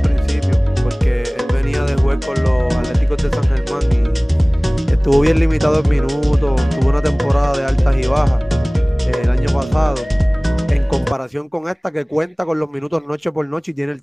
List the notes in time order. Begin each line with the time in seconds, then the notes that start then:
Already playing: C#2 A#3 C#5
0.04 A#3 C#4 F#4 G#4 C#5 D#5, kick, closed hi-hat, shekere
0.18 D#4
0.28 A#4, open hi-hat, shekere
0.42 F#2, closed hi-hat, shekere
0.52 kick, closed hi-hat, shekere
0.66 D#4
0.76 F#1 A#3 C#4 F#4 C#5, mid tom, open hi-hat, shekere
0.91 D#4, closed hi-hat, shekere
1.01 F#1 A#4, kick, closed hi-hat, shekere
1.25 A#4, open hi-hat, shekere
1.39 A#3 C#4 F#4 C#5, cross-stick, closed hi-hat, shekere
1.49 kick, cross-stick, closed hi-hat, shekere
1.63 A#4, mid tom
1.73 C#2 F#4, open hi-hat, shekere
1.88 closed hi-hat, shekere
1.98 D#1 F#3 A#3 D#4 F#4 C#5, kick, closed hi-hat, muted conga, high conga, shekere
2.12 D#4
2.22 A#4 D#5, open hi-hat, shekere
2.36 D#2, closed hi-hat, muted conga, low conga, shekere
2.46 kick, closed hi-hat, shekere
2.60 D#4
2.70 D#1 A#3 D#4 F#4 C#5, open hi-hat, muted conga, high conga, shekere
2.84 D#4, closed hi-hat, high conga, shekere
2.94 A#4 C#5, kick, closed hi-hat, shekere
3.08 muted conga
3.19 D#1 A#4, open hi-hat, high conga, low conga, shekere
3.33 F#4, cross-stick, closed hi-hat, mid tom, shekere
3.43 C#5, kick, closed hi-hat, shekere
3.57 A#4, muted conga
3.67 F#4 A#4, open hi-hat, shekere
3.81 A#1, closed hi-hat, shekere
3.91 A#3 D#4 F#4 D#5, kick, closed hi-hat, muted conga, high conga, shekere
4.05 D#4
4.15 A#4, open hi-hat, shekere
4.29 D#2, closed hi-hat, muted conga, low conga, shekere
4.40 kick, closed hi-hat, shekere
4.54 D#4
4.64 D#1 A#3 D#4 F#4 C#5, mid tom, open hi-hat, muted conga, high conga, shekere
4.77 D#4, closed hi-hat, high conga, shekere
4.88 D#1 A#4, kick, closed hi-hat, shekere
5.02 muted conga
5.12 D#1 A#3 D#4 F#4 A#4 C#5, open hi-hat, shekere
5.26 A#1 F#4, cross-stick, closed hi-hat, shekere
5.36 kick, closed hi-hat, shekere
5.50 A#4, mid tom, muted conga
5.60 C#2 A#3 D#4 F#4 C#5, open hi-hat, high conga, shekere
5.74 closed hi-hat, low conga, shekere
5.84 C#2 A#3 F4 G#4 A#4 C#5, kick, closed hi-hat, muted conga, high conga, shekere
5.99 D#4
6.09 A#4, open hi-hat, shekere
6.23 G#1, closed hi-hat, muted conga, low conga, shekere
6.33 C#5, kick, closed hi-hat, shekere
6.47 D#4
6.57 C#2 A#3 F4 G#4 C#5, open hi-hat, muted conga, high conga, shekere
6.71 D#4 D#5, closed hi-hat, high conga, shekere
6.82 A#4 D#5, kick, closed hi-hat, shekere
6.95 muted conga
7.05 C#2 A#4, open hi-hat, high conga, low conga, shekere
7.19 F4, cross-stick, closed hi-hat, mid tom, shekere
7.30 C#5, kick, closed hi-hat, shekere
7.43 A#4, muted conga
7.54 F4, open hi-hat, shekere
7.68 G#1, closed hi-hat, shekere
7.78 A#3 F4 G#4 C5 D#5, kick, closed hi-hat, muted conga, high conga, shekere
7.91 D#4 C#5
8.02 A#4, open hi-hat, shekere
8.16 G#1, closed hi-hat, muted conga, low conga, shekere
8.27 kick, closed hi-hat, shekere
8.41 D#4
8.51 C#2 A#3 F4 G#4 C#5, mid tom, open hi-hat, muted conga, high conga, shekere
8.65 D#4, closed hi-hat, high conga, shekere
8.74 C#2 A#4, kick, closed hi-hat, shekere
8.89 muted conga
8.99 A#1 A#4, open hi-hat, shekere
9.13 A#3 F4 G#4 C#5, cross-stick, closed hi-hat, shekere
9.24 kick, closed hi-hat, shekere
9.37 A#4, mid tom, muted conga
9.47 C#2 F4, open hi-hat, high conga, shekere
9.61 closed hi-hat, low conga, shekere
9.72 B1 G#3 D#4 F#4 B4, kick, closed hi-hat, muted conga, high conga, shekere
9.86 D#4
9.96 A#4 D#5, open hi-hat, shekere
10.10 F#1, closed hi-hat, muted conga, low conga, shekere
10.20 kick, closed hi-hat, shekere
10.34 D#4
10.44 B1 G#3 D#4 F#4 B4, open hi-hat, muted conga, high conga, shekere
10.58 D#4, closed hi-hat, high conga, shekere
10.68 A#4 C#5, kick, closed hi-hat, shekere
10.83 muted conga
10.93 B1 A#4, open hi-hat, high conga, low conga, shekere
11.07 F#4, cross-stick, closed hi-hat, mid tom, shekere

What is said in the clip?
principio, porque él venía de jugar con los Atléticos de San Germán y estuvo bien limitado en minutos, tuvo una temporada de altas y bajas eh, el año pasado en comparación con esta que cuenta con los minutos noche por noche y tiene el